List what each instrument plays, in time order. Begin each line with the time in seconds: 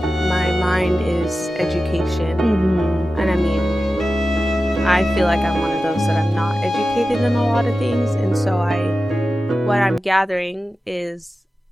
Already playing: grand piano D#4 F#4 A4 B4 D#5 F#5, nylon-string guitar D#4 F#4 A4
0.02 bass clarinet D#2, grand piano D#3 D#4 F#4 A4 F#5, nylon-string guitar D#3, violin F#5
0.22 nylon-string guitar D#4
0.42 grand piano D#4 F#4 A4 B4, nylon-string guitar F#4
0.61 nylon-string guitar A4
0.81 bass clarinet D#2, grand piano D#4 F#4 A4 D#5, nylon-string guitar D#4, violin C#5
1.01 nylon-string guitar F#4
1.20 grand piano D#4 F#4 A4 B4, nylon-string guitar A4
1.24 violin D#5
1.41 nylon-string guitar D#4
1.60 bass clarinet D#2, nylon-string guitar D#3, grand piano D#4 F#4 A4 C#5
1.79 nylon-string guitar D#4
1.99 grand piano D#4 F#4 A4 D#5, nylon-string guitar F#4
2.20 nylon-string guitar A4
2.38 grand piano D#4 F#4 A4 D#5, nylon-string guitar D#4
2.60 nylon-string guitar F#4
2.77 bass clarinet D#2, grand piano D#4 F#4 A4 D#5, nylon-string guitar A4
3.00 nylon-string guitar D#4
3.18 bass clarinet C#2, grand piano C#3 D#4 E4 G#4 C#5, nylon-string guitar C#3, violin C#5
3.39 nylon-string guitar C#4
3.57 grand piano D#4 E4 G#4 B4, nylon-string guitar D#4
3.78 nylon-string guitar G#4
3.97 bass clarinet C#2, grand piano C#4 E4 G#4 C#5, nylon-string guitar C#4, violin E5
4.36 grand piano C#4 E4 G#4 E5, nylon-string guitar G#4
4.57 nylon-string guitar C#4
4.76 bass clarinet C#2, nylon-string guitar C#3, grand piano C#4 E4 G#4 C#5, violin E5
4.97 nylon-string guitar C#4
5.15 grand piano D#4 E4 G#4 D#5, nylon-string guitar D#4, violin G#5
5.36 nylon-string guitar G#4
5.55 nylon-string guitar C#4, grand piano D#4 E4 G#4 C#5
5.76 nylon-string guitar D#4
5.95 bass clarinet G#2, nylon-string guitar G#2, grand piano G#2 C#4 D#4 G#4 C#5, violin G#5
6.15 nylon-string guitar C#4
6.34 nylon-string guitar G#2, violin G#5
6.55 nylon-string guitar C#4
6.74 grand piano C#4 D#4 G#4 C#5, nylon-string guitar D#4
6.94 nylon-string guitar G#4
7.13 bass clarinet G#2, grand piano C#4 D#4 G#4 B4, nylon-string guitar C#4, violin D#5
7.34 nylon-string guitar D#4
7.53 grand piano C#4 D#4 G#4 C#5, nylon-string guitar G#4, violin C#5
7.72 nylon-string guitar C#4
7.91 bass clarinet G#2, grand piano C#4 D#4 G#4 D#5
8.12 nylon-string guitar C#4
8.31 grand piano C#4 D#4 G#4 B4, nylon-string guitar D#4
8.51 nylon-string guitar G#4
8.70 grand piano C#4 D#4 G#4 D#5
8.91 nylon-string guitar D#4
9.09 bass clarinet A2, grand piano C#4 D#4 G#4 C#5, nylon-string guitar G#4
9.30 nylon-string guitar C#4
9.49 bass clarinet B2, grand piano B2 B3 E4 F#4 B4, nylon-string guitar B2
9.70 nylon-string guitar B3
9.90 grand piano B3 E4 F#4 B4, nylon-string guitar E4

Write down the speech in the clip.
my mind is education Mm-hmm. and i mean i feel like i'm one of those that i'm not educated in a lot of things and so i what i'm gathering is